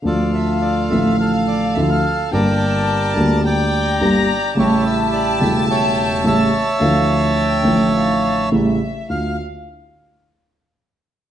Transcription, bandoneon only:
\new Staff \with { instrumentName = "Bandoneon" } { \time 4/4 \key d \minor \tempo 4 = 106 << { d''8 e''8 d''8 e''8 f''8 d''8 e''16 f''8. | g''4. a''8 bes''4. r8 | cis''8 e''8 d''8 e''8 g''4 a''4~ | a''2. r4 |
f''8 r2. r8 | } \\ { <f' a'>2 a'4~ a'16 a'8. | <bes' d''>2 <d'' g''>2 | <e' g'>2 <cis'' e''>4 <cis'' e''>4~ | <cis'' e''>2. r4 |
r1 | } >> }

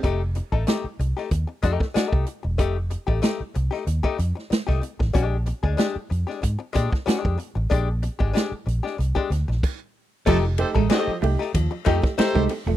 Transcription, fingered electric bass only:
\new Staff \with { instrumentName = "Fingered electric bass" } { \clef bass \time 4/4 \key f \mixolydian \tempo 4 = 94 f,,8. a,,16 r8 c,16 r16 ees,16 r16 f,16 r8 c,16 r16 e,,16 | f,,8. a,,16 r8 c,16 r16 ees,16 r16 f,16 r8 c,16 r16 a,,16 | bes,,8. d,16 r8 f,16 r16 aes,16 r16 bes,16 r8 f,16 r16 a,,16 | bes,,8. aes,,16 r8 bes,,16 r16 c,16 r16 d,16 bes,,16 r4 |
f,,8. a,,16 r8 c,16 r16 ees,16 r16 f,16 r8 c,16 r16 e,,16 | }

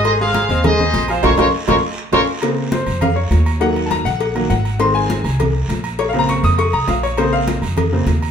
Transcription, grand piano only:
<<
  \new Staff \with { instrumentName = "Grand piano" } { \time 4/4 \key bes \minor \tempo 4 = 202 <aes aes' aes''>8 <aes aes' aes''>4 <c' c'' ees''>8 <aes aes' aes''>8 <c' c'' ees''>4 <f f' f''>8 | <des' f' bes'>8 <des' f' bes'>8 r8 <des' f' bes'>8 r4 <des' f' bes'>8 r8 | r4 c''4 f''8 des''4. | ges''4 <a'' bes''>8 ges''4. ges''4 |
c'''8 aes''4. r2 | \tuplet 3/2 { des''8 f''8 bes''8 } des'''8 ees'''8 des'''8 bes''8 f''8 des''8 | c''8 f''8 r2. | }
  \new Staff \with { instrumentName = "Grand piano" } { \time 4/4 \key bes \minor r1 | r1 | <des bes c'>4. r2 r8 | <ees ges bes>4. r4 <ees ges bes>8 r4 |
<ees aes c'>4. r2 r8 | r8 <des bes c'>4. r2 | <des bes c'>4. r4 <des bes c'>8 r4 | }
>>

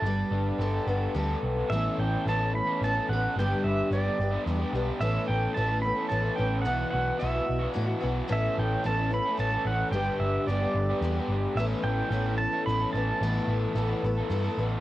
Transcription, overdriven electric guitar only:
\new Staff \with { instrumentName = "Overdriven electric guitar" } { \time 3/4 \key a \mixolydian \tempo 4 = 109 g8 d'8 a'8 b8 a'8 b8 | <a, e a cis' a'>8 <e a cis' a'>8 <a, e a cis' a'>16 <a cis' a'>8 <a cis' a'>8 <a cis' a'>16 <e a cis' a'>8 | <g, d g b d' g'>8 <g b d' g'>8 <g, d g b d' g'>16 <g b d' g'>8 <g b d' g'>8 <g b d' g'>16 <g b d' g'>8 | <a, e a cis' a'>8 <e a cis' a'>8 <a, e a cis' a'>16 <a cis' a'>8 <a cis' a'>8 <a cis' a'>16 <e a cis' a'>8 |
<b, e b e' fis'>8 <e b e' fis'>8 <b, e b e' fis'>16 <b e' fis'>8 <b e' fis'>8 <b e' fis'>16 <e b e' fis'>8 | <a, e a cis' a'>8 <e a cis' a'>8 <a, e a cis' a'>16 <a cis' a'>8 <a cis' a'>8 <a cis' a'>16 <e a cis' a'>8 | <g, d g b d' g'>8 <g b d' g'>8 <g, d g b d' g'>16 <g b d' g'>8 <g b d' g'>8 <g b d' g'>16 <g b d' g'>8 | <a, e a cis' a'>8 <e a cis' a'>8 <a, e a cis' a'>16 <a cis' a'>8 <a cis' a'>8 <a cis' a'>16 <e a cis' a'>8 |
<a, e a b a'>8 <e a b a'>8 <a, e a b a'>16 <a b a'>8 <a b a'>8 <a b a'>16 <e a b a'>8 | }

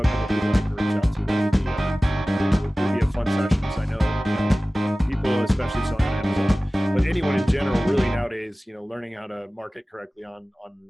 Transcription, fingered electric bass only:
\new Staff \with { instrumentName = "Fingered electric bass" } { \clef bass \time 4/4 \key aes \major \tempo 4 = 121 aes,,8 aes,16 aes,16 aes,,8 aes,8 aes,,16 aes,,16 aes,8 f,,8 ges,,8 | g,,8 g,16 g,16 g,,8 g,8 g,,16 g,,16 g,8 ges,,8 g,,8 | aes,,8 aes,16 aes,16 aes,,8 aes,8 aes,,16 aes,,16 aes,8 f,,8 ges,,8 | g,,8 g,16 g,16 g,,8 g,8 bes,,8 g,8 g,,16 g,16 g,,16 g,16 |
aes,,8 r2. r8 | }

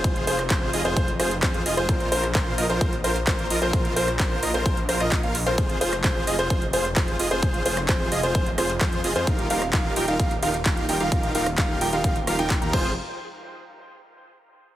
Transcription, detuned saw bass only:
\new Staff \with { instrumentName = "Detuned saw bass" } { \clef bass \time 4/4 \key f \minor \tempo 4 = 130 f,,8 f,,8 f,,8 f,,16 f,,16 f,,8 f,,8 f,8 f,,16 f,,16 | bes,,8 bes,,8 bes,,8 bes,,16 bes,,16 bes,,8 bes,,8 bes,,8 bes,,16 bes,,16 | bes,,8 bes,,8 bes,,8 bes,,16 bes,,16 bes,,8 bes,,16 bes,,8 bes,,8 bes,,16 | f,,8 f,,8 f,,8 f,,16 f,,16 f,,8 f,,8 f,,8 f,,16 f,,16 |
f,,8 f,,8 f,,8 f,,16 f,,16 f,,8 f,,8 f,8 f,,16 f,16 | ees,,8 ees,,8 ees,,8 ees,,16 ees,,16 ees,,8 ees,,8 ees,,8 ees,,16 ees,,16 | ees,,8 ees,,8 ees,,8 ees,,16 ees,,16 ees,,8 ees,,16 ees,,8 ees,16 f,,8 | r1 | }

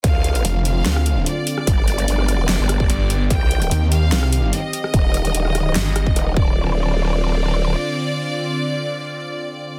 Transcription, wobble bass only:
\new Staff \with { instrumentName = "Wobble bass" } { \clef bass \time 4/4 \key d \phrygian \tempo 4 = 147 d,4 r2. | g,,4 g,,4 f,,16 g,,8. r4 | c,4 r2. | ees,,4 ees,,4 r4 ees,,8 d,,8~ |
d,,2. r4 | r1 | }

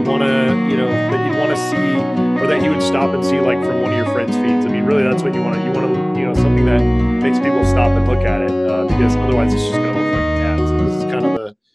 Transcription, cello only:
\new Staff \with { instrumentName = "Cello" } { \time 3/4 \key b \major \tempo 4 = 143 ais2 dis'8 fis'8 | dis'8 fis'8 dis'8 cis'8 b8 dis'8 | cis'4 r8 cis'4 dis'8 | dis'8 cis'8 b4 gis4 |
\tuplet 3/2 { fis16 e16 fis4~ } fis4. r8 | b4 ais4 b8 cis'8~ | cis'4. r4. | b4. r8 dis'8 dis'8~ |
dis'4. r4 cis'8 | }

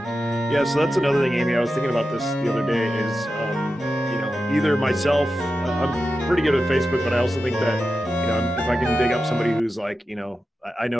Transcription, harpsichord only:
<<
  \new Staff \with { instrumentName = "Harpsichord" } { \time 3/4 \key bes \minor \tempo 4 = 56 r16 f'16 bes16 aes16 bes16 des'16 ees'16 des'16 r16 f'16 bes16 aes16 | r16 bes'16 ees'16 des'16 ees'16 ges'16 aes'16 ges'16 ees'16 ees''16 ges'16 bes'16 | r16 a'16 c'16 bes16 c'16 f'16 ges'16 f'16 r16 a'16 c'16 bes16 | }
  \new Staff \with { instrumentName = "Harpsichord" } { \clef bass \time 3/4 \key bes \minor bes,8 des8 f8 ees8 des8 bes,8 | ees8 c8 aes,8 ges,8 f,8 ees,8 | f,8 ges,8 a,8 f,8 ees,8 ees8 | }
>>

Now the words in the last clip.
Yeah, so that's another thing, Amy. I was thinking about this the other day. Is um, you know either myself, I'm pretty good with Facebook, but I also think that you know if I can dig up somebody who's like you know I, I know